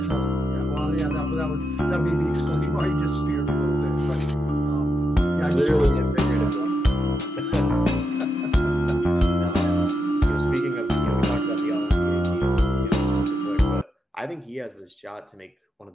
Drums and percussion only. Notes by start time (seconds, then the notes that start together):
5.17 kick, closed hi-hat
5.51 closed hi-hat
5.84 kick, closed hi-hat
6.18 snare, closed hi-hat
6.52 closed hi-hat
6.85 kick, closed hi-hat
7.19 snare, closed hi-hat
7.53 snare, closed hi-hat
7.86 snare, closed hi-hat
8.20 closed hi-hat
8.54 kick, closed hi-hat
8.88 closed hi-hat
9.21 kick, closed hi-hat
9.55 snare, closed hi-hat
9.89 closed hi-hat
10.22 kick, closed hi-hat
10.56 closed hi-hat
10.90 snare, closed hi-hat
11.23 snare, closed hi-hat
11.57 closed hi-hat
11.91 kick, closed hi-hat
12.24 closed hi-hat
12.58 kick, closed hi-hat
12.92 snare, closed hi-hat
13.26 closed hi-hat
13.59 kick, closed hi-hat